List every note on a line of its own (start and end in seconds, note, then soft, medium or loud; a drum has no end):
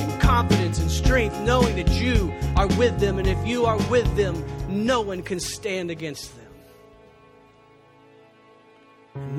0.00 0.12 G#2 medium
0.00 0.10 C4 soft
0.08 0.22 C4 medium
0.08 0.23 F4 medium
0.08 0.23 G#4 medium
0.08 closed hi-hat medium
0.22 0.45 F2 medium
0.22 0.36 C#3 medium
0.22 0.37 C4 medium
0.22 0.36 F4 medium
0.22 0.34 G#4 medium
0.22 kick medium
0.22 closed hi-hat medium
0.36 0.50 C4 soft
0.36 0.51 F4 medium
0.36 0.50 G#4 medium
0.50 0.72 G#2 medium
0.50 0.64 C#3 medium
0.50 0.64 C4 medium
0.50 0.64 F4 medium
0.50 0.62 G#4 medium
0.50 snare medium
0.50 closed hi-hat medium
0.64 1.03 C4 soft
0.64 1.04 F4 soft
0.64 1.05 G#4 medium
0.77 1.05 D#2 medium
0.77 closed hi-hat medium
1.04 1.27 C#2 medium
1.04 1.30 C#3 medium
1.04 1.31 C4 medium
1.04 1.31 F4 loud
1.04 1.32 G#4 loud
1.04 kick medium
1.04 closed hi-hat medium
1.31 1.45 C#3 medium
1.31 1.46 C4 medium
1.31 1.46 F4 medium
1.31 1.44 G#4 medium
1.31 closed hi-hat medium
1.46 1.79 C#2 medium
1.46 1.60 C4 medium
1.46 1.60 F4 medium
1.46 1.59 G#4 medium
1.60 1.86 C#3 medium
1.60 1.87 C4 loud
1.60 1.88 F4 medium
1.60 1.88 G#4 medium
1.60 snare loud
1.60 closed hi-hat medium
1.87 2.30 F2 medium
1.87 2.01 C#3 medium
1.87 2.01 C4 medium
1.87 2.02 F4 medium
1.87 2.00 G#4 medium
1.87 kick medium
1.87 closed hi-hat medium
2.01 2.30 C4 soft
2.01 2.29 F4 soft
2.01 2.28 G#4 medium
2.15 kick medium
2.15 closed hi-hat medium
2.29 2.42 C4 soft
2.29 2.43 F4 medium
2.29 2.42 G#4 medium
2.41 2.63 C#2 medium
2.41 2.55 C#3 medium
2.41 2.56 C4 medium
2.41 2.56 F4 medium
2.41 closed hi-hat medium
2.45 2.54 G#4 medium
2.56 2.69 C4 soft
2.56 2.70 F4 soft
2.56 2.69 G#4 medium
2.56 kick medium
2.70 2.91 F2 medium
2.70 3.24 C#3 medium
2.70 3.24 C4 medium
2.70 3.25 F4 loud
2.70 3.26 G#4 medium
2.70 snare loud
2.70 closed hi-hat medium
2.96 3.18 C2 medium
2.96 closed hi-hat medium
3.24 3.46 F#1 loud
3.24 3.50 F#3 medium
3.24 3.51 A#3 medium
3.24 3.52 F4 loud
3.24 3.52 G#4 loud
3.24 kick medium
3.24 closed hi-hat medium
3.51 3.65 F#3 medium
3.51 3.65 A#3 medium
3.51 3.65 F4 medium
3.51 3.64 G#4 medium
3.51 closed hi-hat medium
3.64 3.97 F#1 medium
3.64 3.77 A#3 soft
3.64 3.78 F4 medium
3.64 3.78 G#4 medium
3.77 4.04 F#3 medium
3.77 4.05 A#3 medium
3.77 4.06 F4 medium
3.77 4.06 G#4 loud
3.77 snare loud
3.77 closed hi-hat medium
4.05 4.59 C#2 medium
4.05 4.19 F#3 medium
4.05 4.20 A#3 medium
4.05 4.20 F4 medium
4.05 kick medium
4.05 closed hi-hat medium
4.09 4.18 G#4 medium
4.20 4.48 A#3 soft
4.20 4.47 F4 soft
4.20 4.46 G#4 soft
4.35 closed hi-hat medium
4.47 4.60 A#3 soft
4.47 4.61 F4 medium
4.47 4.60 G#4 medium
4.47 snare soft
4.58 4.81 A#1 medium
4.58 4.74 F#3 medium
4.58 4.74 A#3 medium
4.58 kick medium
4.58 closed hi-hat medium
4.63 4.73 F4 medium
4.63 4.71 G#4 medium
4.73 4.87 A#3 soft
4.73 4.87 F4 soft
4.73 4.87 G#4 medium
4.86 5.09 C#2 medium
4.86 5.41 F#3 medium
4.86 5.42 A#3 medium
4.86 5.43 F4 medium
4.86 5.43 G#4 medium
4.86 snare loud
4.86 closed hi-hat medium
5.14 5.36 G#1 medium
5.14 closed hi-hat medium
5.41 5.63 F#1 medium
5.41 5.68 F#3 medium
5.41 5.68 A#3 medium
5.41 5.69 F4 loud
5.41 5.70 G#4 medium
5.41 kick medium
5.41 closed hi-hat medium
5.69 5.82 F#3 medium
5.69 5.83 A#3 medium
5.69 5.82 F4 medium
5.69 5.80 G#4 medium
5.69 closed hi-hat medium
5.82 6.15 F#1 medium
5.82 5.95 A#3 soft
5.82 5.96 F4 medium
5.82 5.96 G#4 medium
5.95 6.21 F#3 medium
5.95 6.22 A#3 medium
5.95 6.24 F4 medium
5.95 6.24 G#4 medium
5.95 snare medium
5.95 closed hi-hat medium
6.23 6.78 C#2 medium
6.23 6.37 F#3 medium
6.23 6.37 A#3 medium
6.23 6.36 F4 medium
6.23 6.35 G#4 medium
6.23 kick medium
6.23 closed hi-hat medium
6.36 6.65 A#3 soft
6.36 6.64 F4 soft
6.36 6.62 G#4 soft
6.51 kick medium
6.51 closed hi-hat medium
6.63 6.77 A#3 soft
6.63 6.78 F4 soft
6.63 6.77 G#4 soft
6.77 7.00 A#1 medium
6.77 6.91 F#3 medium
6.77 6.92 A#3 medium
6.77 6.90 F4 medium
6.77 6.89 G#4 medium
6.77 closed hi-hat medium
6.90 7.04 A#3 soft
6.90 7.05 F4 soft
6.90 7.04 G#4 soft
6.90 kick medium
7.05 7.27 C#2 medium
7.05 7.19 F#3 medium
7.05 7.19 A#3 medium
7.05 7.18 F4 medium
7.05 7.16 G#4 medium
7.05 snare medium
7.05 closed hi-hat medium
7.17 7.61 A#3 soft
7.17 7.60 F4 soft
7.17 7.59 G#4 soft
7.33 7.55 G#1 medium
7.33 closed hi-hat medium